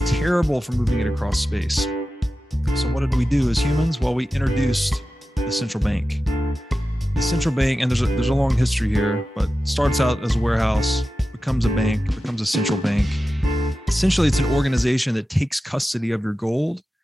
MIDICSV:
0, 0, Header, 1, 5, 480
1, 0, Start_track
1, 0, Tempo, 896861
1, 1191, Time_signature, 4, 2, 24, 8
1, 7972, End_track
2, 0, Start_track
2, 0, Title_t, "Clean electric guitar"
2, 0, Program_c, 0, 27
2, 0, Note_on_c, 0, 62, 78
2, 0, Note_on_c, 0, 65, 78
2, 0, Note_on_c, 0, 69, 79
2, 113, Note_off_c, 0, 62, 0
2, 115, Note_off_c, 0, 65, 0
2, 116, Note_off_c, 0, 69, 0
2, 469, Note_on_c, 0, 62, 75
2, 473, Note_on_c, 0, 67, 79
2, 474, Note_on_c, 0, 71, 77
2, 592, Note_off_c, 0, 62, 0
2, 594, Note_off_c, 0, 67, 0
2, 595, Note_off_c, 0, 71, 0
2, 948, Note_on_c, 0, 62, 89
2, 952, Note_on_c, 0, 67, 87
2, 955, Note_on_c, 0, 71, 95
2, 1072, Note_off_c, 0, 62, 0
2, 1074, Note_off_c, 0, 67, 0
2, 1075, Note_off_c, 0, 71, 0
2, 1431, Note_on_c, 0, 62, 70
2, 1434, Note_on_c, 0, 65, 76
2, 1438, Note_on_c, 0, 69, 80
2, 1554, Note_off_c, 0, 62, 0
2, 1556, Note_off_c, 0, 65, 0
2, 1557, Note_off_c, 0, 69, 0
2, 1910, Note_on_c, 0, 62, 77
2, 1913, Note_on_c, 0, 65, 87
2, 1915, Note_on_c, 0, 69, 92
2, 2034, Note_off_c, 0, 62, 0
2, 2035, Note_off_c, 0, 65, 0
2, 2036, Note_off_c, 0, 69, 0
2, 2391, Note_on_c, 0, 62, 76
2, 2395, Note_on_c, 0, 67, 78
2, 2397, Note_on_c, 0, 71, 85
2, 2514, Note_off_c, 0, 62, 0
2, 2516, Note_off_c, 0, 67, 0
2, 2517, Note_off_c, 0, 71, 0
2, 2872, Note_on_c, 0, 62, 69
2, 2876, Note_on_c, 0, 67, 71
2, 2879, Note_on_c, 0, 71, 84
2, 2995, Note_off_c, 0, 62, 0
2, 2997, Note_off_c, 0, 67, 0
2, 2998, Note_off_c, 0, 71, 0
2, 3353, Note_on_c, 0, 62, 73
2, 3356, Note_on_c, 0, 65, 70
2, 3358, Note_on_c, 0, 69, 72
2, 3476, Note_off_c, 0, 62, 0
2, 3477, Note_off_c, 0, 65, 0
2, 3478, Note_off_c, 0, 69, 0
2, 3831, Note_on_c, 0, 62, 78
2, 3835, Note_on_c, 0, 65, 82
2, 3837, Note_on_c, 0, 69, 86
2, 3955, Note_off_c, 0, 62, 0
2, 3957, Note_off_c, 0, 65, 0
2, 3958, Note_off_c, 0, 69, 0
2, 4312, Note_on_c, 0, 62, 86
2, 4315, Note_on_c, 0, 67, 81
2, 4317, Note_on_c, 0, 71, 97
2, 4435, Note_off_c, 0, 62, 0
2, 4437, Note_off_c, 0, 67, 0
2, 4438, Note_off_c, 0, 71, 0
2, 4792, Note_on_c, 0, 62, 85
2, 4796, Note_on_c, 0, 67, 89
2, 4798, Note_on_c, 0, 71, 95
2, 4915, Note_off_c, 0, 62, 0
2, 4917, Note_off_c, 0, 67, 0
2, 4918, Note_off_c, 0, 71, 0
2, 5271, Note_on_c, 0, 62, 75
2, 5274, Note_on_c, 0, 65, 82
2, 5278, Note_on_c, 0, 69, 85
2, 5395, Note_off_c, 0, 62, 0
2, 5396, Note_off_c, 0, 65, 0
2, 5398, Note_off_c, 0, 69, 0
2, 5751, Note_on_c, 0, 62, 76
2, 5754, Note_on_c, 0, 65, 83
2, 5758, Note_on_c, 0, 69, 88
2, 5874, Note_off_c, 0, 62, 0
2, 5876, Note_off_c, 0, 65, 0
2, 5878, Note_off_c, 0, 69, 0
2, 6230, Note_on_c, 0, 61, 80
2, 6234, Note_on_c, 0, 67, 81
2, 6237, Note_on_c, 0, 69, 84
2, 6353, Note_off_c, 0, 61, 0
2, 6355, Note_off_c, 0, 67, 0
2, 6357, Note_off_c, 0, 69, 0
2, 6709, Note_on_c, 0, 61, 78
2, 6713, Note_on_c, 0, 67, 78
2, 6717, Note_on_c, 0, 69, 87
2, 6833, Note_off_c, 0, 61, 0
2, 6835, Note_off_c, 0, 67, 0
2, 6837, Note_off_c, 0, 69, 0
2, 7190, Note_on_c, 0, 62, 72
2, 7194, Note_on_c, 0, 65, 74
2, 7197, Note_on_c, 0, 69, 90
2, 7313, Note_off_c, 0, 62, 0
2, 7315, Note_off_c, 0, 65, 0
2, 7316, Note_off_c, 0, 69, 0
2, 7668, Note_on_c, 0, 62, 72
2, 7671, Note_on_c, 0, 65, 82
2, 7673, Note_on_c, 0, 69, 83
2, 7791, Note_off_c, 0, 62, 0
2, 7793, Note_off_c, 0, 65, 0
2, 7794, Note_off_c, 0, 69, 0
2, 7972, End_track
3, 0, Start_track
3, 0, Title_t, "Fingered electric bass"
3, 0, Program_c, 1, 33
3, 0, Note_on_c, 1, 33, 89
3, 130, Note_off_c, 1, 33, 0
3, 392, Note_on_c, 1, 31, 88
3, 466, Note_off_c, 1, 31, 0
3, 471, Note_on_c, 1, 38, 79
3, 689, Note_off_c, 1, 38, 0
3, 712, Note_on_c, 1, 38, 86
3, 930, Note_off_c, 1, 38, 0
3, 1352, Note_on_c, 1, 38, 97
3, 1427, Note_off_c, 1, 38, 0
3, 1433, Note_on_c, 1, 36, 74
3, 1651, Note_off_c, 1, 36, 0
3, 1675, Note_on_c, 1, 35, 86
3, 1813, Note_off_c, 1, 35, 0
3, 1832, Note_on_c, 1, 33, 89
3, 1907, Note_off_c, 1, 33, 0
3, 1914, Note_on_c, 1, 35, 83
3, 2053, Note_off_c, 1, 35, 0
3, 2313, Note_on_c, 1, 31, 99
3, 2387, Note_off_c, 1, 31, 0
3, 2394, Note_on_c, 1, 31, 81
3, 2612, Note_off_c, 1, 31, 0
3, 3117, Note_on_c, 1, 38, 105
3, 3333, Note_off_c, 1, 38, 0
3, 3356, Note_on_c, 1, 38, 93
3, 3494, Note_off_c, 1, 38, 0
3, 3597, Note_on_c, 1, 33, 94
3, 3735, Note_off_c, 1, 33, 0
3, 3752, Note_on_c, 1, 31, 84
3, 3828, Note_off_c, 1, 31, 0
3, 3836, Note_on_c, 1, 33, 90
3, 3974, Note_off_c, 1, 33, 0
3, 4234, Note_on_c, 1, 31, 99
3, 4308, Note_off_c, 1, 31, 0
3, 4314, Note_on_c, 1, 35, 77
3, 4532, Note_off_c, 1, 35, 0
3, 4555, Note_on_c, 1, 35, 86
3, 4772, Note_off_c, 1, 35, 0
3, 5036, Note_on_c, 1, 38, 96
3, 5253, Note_off_c, 1, 38, 0
3, 5274, Note_on_c, 1, 38, 95
3, 5413, Note_off_c, 1, 38, 0
3, 5516, Note_on_c, 1, 36, 88
3, 5654, Note_off_c, 1, 36, 0
3, 5673, Note_on_c, 1, 35, 79
3, 5748, Note_off_c, 1, 35, 0
3, 5755, Note_on_c, 1, 36, 82
3, 5893, Note_off_c, 1, 36, 0
3, 6152, Note_on_c, 1, 33, 90
3, 6227, Note_off_c, 1, 33, 0
3, 6233, Note_on_c, 1, 31, 84
3, 6450, Note_off_c, 1, 31, 0
3, 6953, Note_on_c, 1, 38, 109
3, 7170, Note_off_c, 1, 38, 0
3, 7191, Note_on_c, 1, 38, 90
3, 7331, Note_off_c, 1, 38, 0
3, 7432, Note_on_c, 1, 33, 94
3, 7570, Note_off_c, 1, 33, 0
3, 7589, Note_on_c, 1, 31, 90
3, 7664, Note_off_c, 1, 31, 0
3, 7670, Note_on_c, 1, 33, 96
3, 7810, Note_off_c, 1, 33, 0
3, 7972, End_track
4, 0, Start_track
4, 0, Title_t, "Muted clean electric guitar strokes"
4, 2549, Note_on_c, 9, 29, 43
4, 2602, Note_off_c, 9, 29, 0
4, 7972, End_track
5, 0, Start_track
5, 0, Title_t, "Drums"
5, 145, Note_on_c, 9, 42, 33
5, 199, Note_off_c, 9, 42, 0
5, 229, Note_on_c, 9, 36, 99
5, 231, Note_on_c, 9, 42, 81
5, 282, Note_off_c, 9, 36, 0
5, 284, Note_off_c, 9, 42, 0
5, 383, Note_on_c, 9, 42, 50
5, 436, Note_off_c, 9, 42, 0
5, 465, Note_on_c, 9, 42, 66
5, 467, Note_on_c, 9, 36, 95
5, 519, Note_off_c, 9, 42, 0
5, 521, Note_off_c, 9, 36, 0
5, 626, Note_on_c, 9, 42, 33
5, 680, Note_off_c, 9, 42, 0
5, 706, Note_on_c, 9, 42, 78
5, 708, Note_on_c, 9, 36, 100
5, 711, Note_on_c, 9, 37, 96
5, 759, Note_off_c, 9, 42, 0
5, 762, Note_off_c, 9, 36, 0
5, 764, Note_off_c, 9, 37, 0
5, 865, Note_on_c, 9, 42, 45
5, 918, Note_off_c, 9, 42, 0
5, 948, Note_on_c, 9, 42, 68
5, 950, Note_on_c, 9, 36, 81
5, 1002, Note_off_c, 9, 42, 0
5, 1003, Note_off_c, 9, 36, 0
5, 1190, Note_on_c, 9, 36, 109
5, 1190, Note_on_c, 9, 42, 75
5, 1243, Note_off_c, 9, 42, 0
5, 1244, Note_off_c, 9, 36, 0
5, 1341, Note_on_c, 9, 42, 43
5, 1395, Note_off_c, 9, 42, 0
5, 1430, Note_on_c, 9, 36, 85
5, 1431, Note_on_c, 9, 42, 65
5, 1483, Note_off_c, 9, 36, 0
5, 1485, Note_off_c, 9, 42, 0
5, 1670, Note_on_c, 9, 42, 84
5, 1671, Note_on_c, 9, 36, 104
5, 1676, Note_on_c, 9, 37, 111
5, 1723, Note_off_c, 9, 42, 0
5, 1725, Note_off_c, 9, 36, 0
5, 1729, Note_off_c, 9, 37, 0
5, 1830, Note_on_c, 9, 42, 54
5, 1884, Note_off_c, 9, 42, 0
5, 1911, Note_on_c, 9, 36, 88
5, 1913, Note_on_c, 9, 46, 72
5, 1964, Note_off_c, 9, 36, 0
5, 1967, Note_off_c, 9, 46, 0
5, 2068, Note_on_c, 9, 42, 32
5, 2122, Note_off_c, 9, 42, 0
5, 2152, Note_on_c, 9, 36, 103
5, 2154, Note_on_c, 9, 42, 86
5, 2205, Note_off_c, 9, 36, 0
5, 2207, Note_off_c, 9, 42, 0
5, 2306, Note_on_c, 9, 42, 51
5, 2360, Note_off_c, 9, 42, 0
5, 2390, Note_on_c, 9, 42, 63
5, 2391, Note_on_c, 9, 36, 90
5, 2444, Note_off_c, 9, 36, 0
5, 2444, Note_off_c, 9, 42, 0
5, 2631, Note_on_c, 9, 36, 107
5, 2631, Note_on_c, 9, 42, 83
5, 2636, Note_on_c, 9, 37, 100
5, 2685, Note_off_c, 9, 36, 0
5, 2685, Note_off_c, 9, 42, 0
5, 2689, Note_off_c, 9, 37, 0
5, 2790, Note_on_c, 9, 42, 43
5, 2844, Note_off_c, 9, 42, 0
5, 2872, Note_on_c, 9, 42, 67
5, 2873, Note_on_c, 9, 36, 83
5, 2926, Note_off_c, 9, 42, 0
5, 2927, Note_off_c, 9, 36, 0
5, 3113, Note_on_c, 9, 36, 100
5, 3113, Note_on_c, 9, 42, 73
5, 3166, Note_off_c, 9, 36, 0
5, 3166, Note_off_c, 9, 42, 0
5, 3265, Note_on_c, 9, 42, 46
5, 3318, Note_off_c, 9, 42, 0
5, 3352, Note_on_c, 9, 36, 85
5, 3356, Note_on_c, 9, 42, 62
5, 3406, Note_off_c, 9, 36, 0
5, 3410, Note_off_c, 9, 42, 0
5, 3507, Note_on_c, 9, 42, 35
5, 3561, Note_off_c, 9, 42, 0
5, 3591, Note_on_c, 9, 42, 81
5, 3593, Note_on_c, 9, 36, 104
5, 3597, Note_on_c, 9, 37, 105
5, 3644, Note_off_c, 9, 42, 0
5, 3647, Note_off_c, 9, 36, 0
5, 3651, Note_off_c, 9, 37, 0
5, 3750, Note_on_c, 9, 42, 52
5, 3804, Note_off_c, 9, 42, 0
5, 3832, Note_on_c, 9, 36, 81
5, 3835, Note_on_c, 9, 46, 74
5, 3886, Note_off_c, 9, 36, 0
5, 3889, Note_off_c, 9, 46, 0
5, 3988, Note_on_c, 9, 42, 34
5, 4041, Note_off_c, 9, 42, 0
5, 4072, Note_on_c, 9, 36, 99
5, 4074, Note_on_c, 9, 42, 80
5, 4126, Note_off_c, 9, 36, 0
5, 4128, Note_off_c, 9, 42, 0
5, 4227, Note_on_c, 9, 42, 54
5, 4280, Note_off_c, 9, 42, 0
5, 4309, Note_on_c, 9, 42, 65
5, 4311, Note_on_c, 9, 36, 90
5, 4363, Note_off_c, 9, 42, 0
5, 4365, Note_off_c, 9, 36, 0
5, 4549, Note_on_c, 9, 42, 86
5, 4551, Note_on_c, 9, 36, 103
5, 4554, Note_on_c, 9, 37, 98
5, 4603, Note_off_c, 9, 42, 0
5, 4605, Note_off_c, 9, 36, 0
5, 4608, Note_off_c, 9, 37, 0
5, 4708, Note_on_c, 9, 42, 45
5, 4762, Note_off_c, 9, 42, 0
5, 4791, Note_on_c, 9, 42, 66
5, 4792, Note_on_c, 9, 36, 80
5, 4844, Note_off_c, 9, 42, 0
5, 4846, Note_off_c, 9, 36, 0
5, 5031, Note_on_c, 9, 42, 72
5, 5032, Note_on_c, 9, 36, 108
5, 5085, Note_off_c, 9, 42, 0
5, 5086, Note_off_c, 9, 36, 0
5, 5184, Note_on_c, 9, 42, 44
5, 5237, Note_off_c, 9, 42, 0
5, 5271, Note_on_c, 9, 36, 84
5, 5274, Note_on_c, 9, 42, 61
5, 5325, Note_off_c, 9, 36, 0
5, 5327, Note_off_c, 9, 42, 0
5, 5511, Note_on_c, 9, 42, 82
5, 5512, Note_on_c, 9, 36, 107
5, 5517, Note_on_c, 9, 37, 103
5, 5564, Note_off_c, 9, 42, 0
5, 5566, Note_off_c, 9, 36, 0
5, 5570, Note_off_c, 9, 37, 0
5, 5670, Note_on_c, 9, 42, 52
5, 5724, Note_off_c, 9, 42, 0
5, 5751, Note_on_c, 9, 36, 84
5, 5753, Note_on_c, 9, 46, 70
5, 5805, Note_off_c, 9, 36, 0
5, 5806, Note_off_c, 9, 46, 0
5, 5907, Note_on_c, 9, 42, 36
5, 5960, Note_off_c, 9, 42, 0
5, 5991, Note_on_c, 9, 36, 105
5, 5993, Note_on_c, 9, 42, 85
5, 6044, Note_off_c, 9, 36, 0
5, 6046, Note_off_c, 9, 42, 0
5, 6144, Note_on_c, 9, 42, 51
5, 6198, Note_off_c, 9, 42, 0
5, 6228, Note_on_c, 9, 42, 66
5, 6229, Note_on_c, 9, 36, 94
5, 6281, Note_off_c, 9, 42, 0
5, 6283, Note_off_c, 9, 36, 0
5, 6388, Note_on_c, 9, 42, 32
5, 6442, Note_off_c, 9, 42, 0
5, 6469, Note_on_c, 9, 36, 100
5, 6475, Note_on_c, 9, 38, 52
5, 6523, Note_off_c, 9, 36, 0
5, 6528, Note_off_c, 9, 38, 0
5, 6554, Note_on_c, 9, 38, 53
5, 6607, Note_off_c, 9, 38, 0
5, 6715, Note_on_c, 9, 38, 64
5, 6768, Note_off_c, 9, 38, 0
5, 6793, Note_on_c, 9, 38, 88
5, 6847, Note_off_c, 9, 38, 0
5, 6874, Note_on_c, 9, 38, 81
5, 6927, Note_off_c, 9, 38, 0
5, 6949, Note_on_c, 9, 36, 109
5, 6950, Note_on_c, 9, 49, 95
5, 7003, Note_off_c, 9, 36, 0
5, 7004, Note_off_c, 9, 49, 0
5, 7102, Note_on_c, 9, 42, 43
5, 7156, Note_off_c, 9, 42, 0
5, 7188, Note_on_c, 9, 36, 88
5, 7190, Note_on_c, 9, 46, 50
5, 7242, Note_off_c, 9, 36, 0
5, 7244, Note_off_c, 9, 46, 0
5, 7341, Note_on_c, 9, 42, 34
5, 7395, Note_off_c, 9, 42, 0
5, 7425, Note_on_c, 9, 42, 86
5, 7428, Note_on_c, 9, 36, 114
5, 7431, Note_on_c, 9, 37, 125
5, 7478, Note_off_c, 9, 42, 0
5, 7482, Note_off_c, 9, 36, 0
5, 7484, Note_off_c, 9, 37, 0
5, 7586, Note_on_c, 9, 42, 60
5, 7639, Note_off_c, 9, 42, 0
5, 7667, Note_on_c, 9, 36, 89
5, 7670, Note_on_c, 9, 46, 77
5, 7721, Note_off_c, 9, 36, 0
5, 7724, Note_off_c, 9, 46, 0
5, 7907, Note_on_c, 9, 36, 111
5, 7909, Note_on_c, 9, 42, 92
5, 7961, Note_off_c, 9, 36, 0
5, 7963, Note_off_c, 9, 42, 0
5, 7972, End_track
0, 0, End_of_file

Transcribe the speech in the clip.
terrible for moving it across space. So what did we do as humans? Well, we introduced the central bank. The central bank, and there's a there's a long history here, but starts out as a warehouse, becomes a bank, becomes a central bank. Essentially, it's an organization that takes custody of your gold